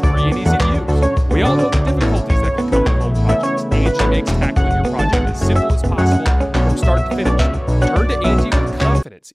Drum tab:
HH |xxoxxxoxxxoxxxox|xxoxxxoxxxoxxxox|xxoxxxoxxxoxxxox|xxoxxxoxxxoxxxox|
SH |xxxxxxxxxxxxxxxx|xxxxxxxxxxxxxxxx|xxxxxxxxxxxxxxxx|xxxxxxxxxxxxxxxx|
CP |----x-------x-x-|----x-------x-x-|----x-------x-x-|----x-------x-x-|
BD |o---o---o---o---|o---o-----------|o---o---o---o---|o---o---o---o---|